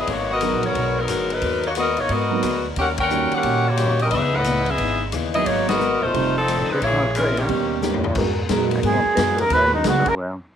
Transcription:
0.07 G#1 G#3 A#3 B3 D#4 F#4 A#4 C#5, kick, ride
0.31 B3 F#4 A#4 D#5
0.41 F#3 G#3 B3 D#4 F#4 A#4, hi-hat pedal, ride
0.53 A#1
0.63 G1 B3 F#4 A#4 C#5, ride
0.75 B1 G#3 B3 F#4 A#4, kick, ride
0.99 F#3 B3 D#4 A#4
1.08 G1 G#3 B3 F#4 A#4, cross-stick, hi-hat pedal, ride
1.30 F#3 D#4 A#4 B4, ride
1.42 D#2 G#3 B3 F#4 A#4, kick, ride
1.63 A#3 D#4 F#4 C#5, ride
1.75 G#3 B3 F#4 A#4 D#5, hi-hat pedal, ride
1.97 A1 A#3 D#4 F#4 C#5, ride
2.09 G#2 G#3 B3 F#4 A#4 D#5, kick, ride
2.31 F#3 A#3 B3 D#4
2.43 D2 G#3 B3 F#4 A#4, cross-stick, hi-hat pedal, ride
2.76 D#2 D#3 G3 C#4 F#4 G4 A#4 F#5, kick, ride
2.98 C#4 A#4 F#5 G5, kick, ride
3.10 D#3 G3 A#3 C#4 F#4, hi-hat pedal
3.31 C#4 G4 A#4 F#5, muted upright bass stroke, ride
3.43 A#2 D#3 G3 C#4 F#4, kick, ride
3.68 A#3 F#4 G4 C#5
3.77 D#3 G3 C#4 F#4, cross-stick, hi-hat pedal, ride
3.99 C#4 G4 A#4 D#5, ride
4.11 C#2 C#3 E3 B3 D#4 D#5, kick, ride
4.15 B3 D#4 G#4 E5
4.36 E4 B4 D#5 F#5
4.44 C#3 E3 B3 D#4, hi-hat pedal, ride
4.66 ride
4.70 B3 G#4 D#5 E5
4.78 G#1 C#3 E3 B3 D#4, kick, ride
5.12 D#2 C#3 E3 B3 D#4, cross-stick, hi-hat pedal, ride
5.34 F#3 A#3 B3 D#4 E4 G#4 D#5, ride
5.45 G#1 G#3 A#3 B3 D#4 F#4 A#4 C#5, kick, ride
5.68 B3 F#4 A#4 D#5, snare, ride
5.79 G#3 B3 F#4 A#4, hi-hat pedal
6.02 E1 A3 D#4 F4 C5
6.13 F1 F2 D#3 G3 A3 C4 D#4, kick, ride
6.36 F3 C4 D#4 A4
6.48 F2 D#3 A3 C4, cross-stick, hi-hat pedal, ride
6.70 G3 C4 D#4 B4, muted upright bass stroke
6.81 A#1 A#2 E3 G#3 A#3 C#4 E4 G#4 C#5, kick, ride
7.15 A#2 E3 G#3 C#4 E4 A#4, hi-hat pedal, ride
7.37 D#3 A#3 C#4 G4, ride
7.48 D#2 B2 D#3 G3 A#3 B3 C#4 G4, kick, ride
7.82 D#3 G3 A#3 B3 C#4 D#4 G4, snare, hi-hat pedal
7.94 floor tom
8.04 floor tom
8.15 G#2 G#3 B3 F#4 A#4, kick, crash
8.49 A#2 F#3 G#3 A#3 B3 D#4 F#4 G#4 A#4, kick, snare, hi-hat pedal, ride
8.71 ride
8.82 G#2 G#3 B3 F#4 A#4, kick, ride
8.87 G#4
9.05 muted upright bass stroke
9.16 F#2 G#3 B3 F#4 A#4, kick, snare, hi-hat pedal, ride
9.38 A#4, ride
9.50 D#2 G#3 B3 F#4 A#4 B4, kick, ride
9.74 D#4
9.84 C#2 F#3 G#3 A#3 B3 D#4 F#4 G#4 A#4, kick, snare, hi-hat pedal, ride
10.06 A#4, muted upright bass stroke, kick, ride

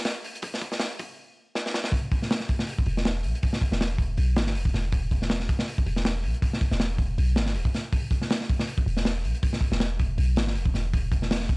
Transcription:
0.05 snare, open hi-hat
0.24 open hi-hat
0.35 closed hi-hat
0.42 kick, open hi-hat
0.54 snare
0.61 kick, open hi-hat
0.72 snare
0.80 snare, open hi-hat
0.99 kick, open hi-hat
1.55 snare
1.66 snare
1.74 snare
1.84 snare
1.92 kick, open hi-hat
2.12 kick, open hi-hat
2.22 snare
2.31 snare, open hi-hat
2.40 snare
2.49 kick, open hi-hat
2.59 snare
2.67 open hi-hat
2.79 kick
2.86 E1, open hi-hat
2.97 snare
3.05 snare, open hi-hat
3.23 B1, open hi-hat
3.35 closed hi-hat
3.43 kick, open hi-hat
3.53 snare
3.61 kick, open hi-hat
3.72 E1, snare
3.81 snare, open hi-hat
3.98 kick, open hi-hat
4.17 B1, open hi-hat
4.36 G1, snare, open hi-hat
4.47 snare
4.55 E1, open hi-hat
4.65 kick
4.74 E1, snare, open hi-hat
4.92 kick, open hi-hat
5.11 kick, open hi-hat
5.22 snare
5.30 snare, open hi-hat
5.40 snare
5.49 kick, open hi-hat
5.59 snare
5.68 open hi-hat
5.78 kick
5.86 E1, open hi-hat
5.96 snare
6.05 snare, open hi-hat
6.23 B1, open hi-hat
6.34 closed hi-hat
6.42 kick, open hi-hat
6.53 snare
6.61 kick, open hi-hat
6.71 E1, snare
6.80 snare, open hi-hat
6.98 kick, open hi-hat
7.18 B1, open hi-hat
7.36 G1, snare, open hi-hat
7.46 snare
7.55 D1, open hi-hat
7.65 kick
7.74 snare, open hi-hat
7.92 kick, open hi-hat
8.11 kick, open hi-hat
8.22 snare
8.30 snare, open hi-hat
8.41 snare
8.49 kick, open hi-hat
8.59 snare
8.67 open hi-hat
8.78 kick
8.86 E1, open hi-hat
8.97 snare
9.05 snare, open hi-hat
9.24 B1, open hi-hat
9.35 closed hi-hat
9.43 kick, open hi-hat
9.53 snare
9.61 kick, open hi-hat
9.72 E1, snare
9.80 snare, open hi-hat
9.99 kick, open hi-hat
10.18 B1, open hi-hat
10.36 G1, snare, open hi-hat
10.47 snare
10.55 E1, open hi-hat
10.66 kick
10.74 E1, snare, open hi-hat
10.94 kick, open hi-hat
11.12 kick, open hi-hat
11.22 snare
11.31 snare, open hi-hat
11.40 snare
11.49 kick, open hi-hat

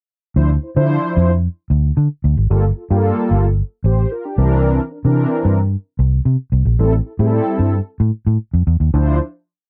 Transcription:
0.36 D2 F3 D4 E4 C5
0.62 E4 C5
0.76 D3 F3 D4 E4 C5
1.17 F2
1.70 D2
1.97 D3
2.24 D2
2.37 G#1
2.50 G1 G3 A#3 F4 A4
2.77 F4 A4
2.90 G2 G3 A#3 F4 G4
2.97 A4
3.31 G1
3.84 A1 G4 C5
4.11 F4 A#4
4.25 D4 G4
4.38 C2 E3 C4 D4 A#4
4.91 D4 A#4
5.04 C3 E3 C4 D4 A#4
5.45 G2
5.99 C2
6.25 C3
6.52 C2
6.65 A#1
6.79 A1 G3 C4 E4 A4
7.05 E4 A4
7.19 A2 G3 C4 E4 G#4
7.26 A4
7.59 G2
8.00 A2
8.27 A2
8.54 F2
8.67 E2
8.80 D#2
8.94 D2 F3 D4 E4 C5

